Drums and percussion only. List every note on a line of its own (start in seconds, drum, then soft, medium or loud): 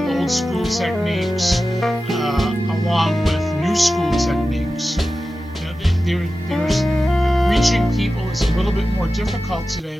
0.64 brush sweep soft
0.64 snare soft
1.21 snare soft
1.52 snare medium
1.52 hi-hat pedal soft
2.09 snare soft
2.38 brush sweep soft
2.38 snare soft
3.26 snare medium
3.26 hi-hat pedal medium
4.12 brush sweep soft
4.12 snare soft
4.99 snare medium
4.99 hi-hat pedal medium
5.55 snare soft
5.84 brush sweep soft
5.84 snare soft
6.70 snare medium
6.70 hi-hat pedal medium
7.55 brush sweep soft
7.55 snare soft
8.41 snare medium
8.41 hi-hat pedal medium
9.27 brush sweep soft
9.27 snare soft